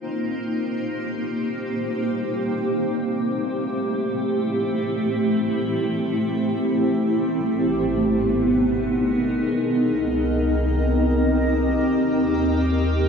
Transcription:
Already playing: A#3 C4 D#4 C5
0.01 G4
2.76 A3
3.26 E4
7.41 G#1 B3
7.57 D#4
8.22 G#4
8.44 A#4 D#5
9.71 C2 C4
10.75 G4
12.02 D#2

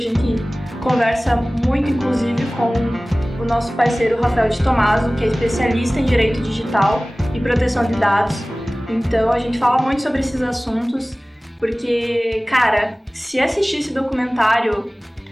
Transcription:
0.15 G1 A#2 F3 G3 D4, kick, closed hi-hat
0.52 closed hi-hat
0.71 A#2 F3 G3 C4
0.89 snare, closed hi-hat
1.26 G1 A#2 F3 G3 D4, kick, closed hi-hat
1.63 C2, kick, closed hi-hat
1.82 F2 A#2 F3 G3 D4
2.01 G2 G3, closed hi-hat
2.38 snare, closed hi-hat
2.56 A#2 F3 G3 E4
2.75 C2, closed hi-hat
2.93 F3
3.11 F1 C3 F3 A3 D4, kick, closed hi-hat
3.49 closed hi-hat
3.67 C3 F3 A3 C4
3.86 snare, closed hi-hat
4.22 F1 C3 F3 A3 D4, kick, closed hi-hat
4.60 F1 C3, kick, closed hi-hat
4.78 F1 C3 F3 A3 D4
4.97 F1 C3, closed hi-hat
5.34 snare, closed hi-hat
5.52 D2 C3 F3 A3 F4
5.71 F2, closed hi-hat
5.89 F1
6.07 G1 A#2 F3 G3 D4, kick, closed hi-hat
6.45 closed hi-hat
6.63 A#2 F3 G3 C4
6.82 snare, closed hi-hat
7.18 G1 A#2 F3 G3 D4, kick, closed hi-hat
7.56 C2, kick, closed hi-hat
7.75 F2 A#2 F3 G3 D4
7.93 G2 G3, closed hi-hat
8.30 snare, closed hi-hat
8.49 A#2 F3 G3 E4
8.67 C2, closed hi-hat
8.87 F3
9.04 F1 C3 F3 A3 D4, kick, closed hi-hat
9.42 closed hi-hat
9.60 C3 D3 F3 A3 C4
9.79 D3, snare, closed hi-hat
10.15 F1 C3 F3 A3 D4, kick, closed hi-hat
10.35 D3
10.52 kick, closed hi-hat
10.71 C3 F3 A3 D4
10.90 closed hi-hat
11.09 F2
11.27 D2, snare, closed hi-hat
11.45 C3 F3 A3 F4
11.64 closed hi-hat

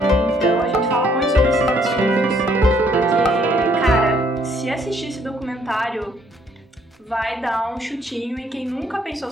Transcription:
Already playing: C3 G3 C4 D4 G4 E5
0.04 D5
0.09 C5, calabash thump
0.29 D5
0.41 F3 C5
0.60 calabash click
0.74 A4, calabash click
0.91 C4, calabash click
1.04 G4
1.22 D5
1.35 C3 C5 E5, calabash thump
1.44 F5
1.53 E5
1.61 D5
1.68 E5, calabash click
1.76 F5
1.85 B4 E5, calabash click
1.92 D5
1.98 G3 G4 C5
2.08 B4
2.16 C5
2.24 D5
2.30 C5
2.39 D5
2.47 G3 C5, calabash click
2.55 B4
2.62 A4 C5, calabash thump
2.71 B4
2.79 A4
2.86 G4
2.93 F3 A4, calabash click
3.02 G4
3.12 F4
3.18 G4
3.26 F4, calabash click
3.35 G4
3.43 C4 E4
3.50 F4
3.58 G4
3.66 F4
3.74 E4
3.81 F4
3.86 C3 E5, calabash thump
3.92 C4
3.96 C5

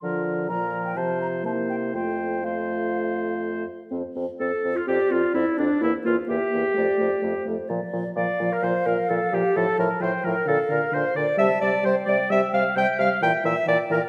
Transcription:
0.02 D3 F3 F4 A#4
0.49 A#2 F3 F4 A#4 A#5
0.85 G5
0.96 C3 F3 F4 C5 A5
1.21 A#5
1.44 C3 A#3 E4 C5 A5
1.70 G5
1.94 F2 A3 F4 C5 G5
2.44 A3 F4 C5 F5
3.91 F2 C4
4.16 F2 C4
4.40 F2 C4 A4
4.63 F2 C4
4.76 F4
4.87 F2 C4 G4 D5
5.10 F2 C4 F4
5.34 F2 C4 E4
5.58 F2 C4 D4
5.81 E2 A#3 E4 C5
6.05 E2 A#3 F4
6.27 E2 A#3 G4 E5
6.51 E2 A#3
6.74 F2 A3 D5
6.97 F2 A3
7.22 F2 A3 C5
7.45 F2 A3
7.69 A#2 F3 D5
7.93 A#2 F3
8.15 A#2 F3 D5 F5
8.39 A#2 F3
8.52 A#4
8.62 A#2 F3 C5
8.86 A#2 F3 A#4
9.09 A#2 F3 A4
9.33 A#2 F3 G4
9.56 A2 F3 A4 A5
9.78 A2 F3 A#4
10.00 A2 F3 C5 G5
10.24 A2 F3 A#4
10.45 A#2 D3 A4 F5
10.69 A#2 D3 A#4
10.91 A#2 D3 C5
11.14 A#2 D3 D5
11.37 C3 G3 E5 A5
11.60 C3 G3 D5
11.83 C3 G3 C5 G5
12.05 C3 G3 D5
12.30 C3 G3 E5
12.53 C3 G3 F5
12.76 C3 G3 E5 G5
12.99 C3 G3 F5
13.21 A#2 E3 E5 G5
13.44 A#2 E3 E5
13.66 A#2 E3 D5 G5
13.90 A#2 E3 A#4

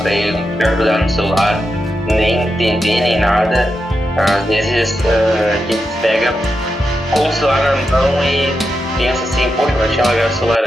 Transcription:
Already playing: F1 F3 A3 D4 E5 A5
0.30 F3
0.65 E4, kick, ride
1.01 F1 A3, kick
1.37 A1 E4, snare, ride, tambourine
1.74 G1 F3
2.10 F1 F3 A4 C5, kick, ride
2.46 A3
2.82 C4, snare, ride, tambourine
3.19 A3, kick
3.55 F4, kick, ride
3.91 F1 C4, kick
4.27 A1 F4, snare, ride, tambourine
4.63 G1 A3
4.98 F1 F3 D4 F4 A#4 D5 A#5, kick, ride
5.35 A3 D4 F4
5.71 D4 F4, snare, ride, tambourine
6.08 A3 D4 F4
6.42 F3 D4 F4, kick, ride
6.80 F1 D4 F4, kick
7.16 A1 D4 F4, snare, ride, tambourine
7.52 G1 A3 D4 F4
7.87 F1 F3 G3 C4 E4 G4 C5 E5 C6, kick, ride
8.22 C4 E4 C5
8.28 C4
8.58 G3 C4 E4, snare, ride, tambourine
8.63 E4 C5
8.95 C4 E4 C5, kick
9.01 C4
9.31 F3 G3 C4 E4 G4, kick, ride
9.35 C5
9.68 F1 E4 C5, kick
9.73 C4
10.03 G1 G3 C4 E4 G4, snare, ride, tambourine
10.09 C5
10.39 G1 C4 E4 C5
10.45 C4

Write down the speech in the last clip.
para ele, não quero grudar no celular, nem TV, nem nada. Às vezes uh, a gente pega com o celular na mão e pensa assim, poxa, mas tinha largado o celular